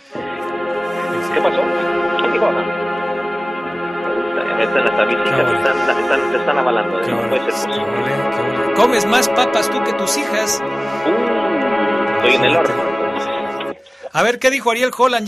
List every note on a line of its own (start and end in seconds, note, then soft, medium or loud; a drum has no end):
0.15 0.99 F1 soft
0.15 3.60 F2 soft
0.15 3.59 G#3 soft
0.15 3.59 F4 soft
0.15 3.60 G#4 soft
0.15 3.60 C5 soft
0.15 taiko soft
1.47 taiko soft
3.64 4.47 F1 soft
3.64 7.08 F2 soft
3.64 7.08 G#3 soft
3.64 7.08 F4 soft
3.64 7.09 G#4 soft
3.64 7.08 C5 soft
7.11 10.55 C#2 soft
7.11 7.95 C#2 soft
7.11 10.55 G#3 soft
7.11 10.55 E4 soft
7.11 10.56 G#4 soft
7.11 10.55 C#5 soft
7.11 taiko soft
10.58 11.42 C#2 soft
10.58 13.72 C#2 soft
10.58 13.72 G#3 soft
10.58 13.72 E4 soft
10.58 13.72 G#4 soft
10.58 13.72 C#5 soft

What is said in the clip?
¿Qué pasó? ¿Quién dijo Puta, ya me están las visitas, te están, están, te están avalando, de no puede ser posible. Qué ole, qué Comes más papas tú que tus hijas. Uy, uy, uy, estoy en el horno entonces. A ver, ¿qué dijo Ariel Holland?